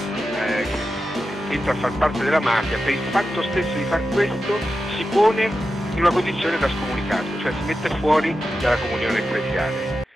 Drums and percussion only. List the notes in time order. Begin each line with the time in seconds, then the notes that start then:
0.16 snare
0.32 snare
0.47 snare
0.57 snare
0.65 kick, crash
1.14 snare, open hi-hat
1.54 kick, snare
1.64 kick, open hi-hat
1.95 kick
2.14 snare, open hi-hat
2.63 kick, open hi-hat
3.13 snare, open hi-hat
3.53 kick, snare
3.62 kick, open hi-hat
3.93 kick
4.11 snare, open hi-hat
4.61 kick, open hi-hat
5.12 snare, open hi-hat
5.52 kick, snare
5.60 kick, open hi-hat
5.92 kick
6.10 snare, open hi-hat
6.61 kick, open hi-hat
6.92 kick
7.11 snare, open hi-hat
7.51 kick, snare
7.61 kick, open hi-hat
7.92 kick
8.12 snare
8.27 high tom
8.42 mid tom
8.51 floor tom
8.60 kick, crash
9.09 snare, open hi-hat
9.50 kick
9.59 kick, open hi-hat
9.90 kick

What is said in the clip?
eh, che, che entra a far parte della mafia, per il fatto stesso di far questo si pone in una condizione da scomunicato, cioè si mette fuori dalla comunione ecclesiale.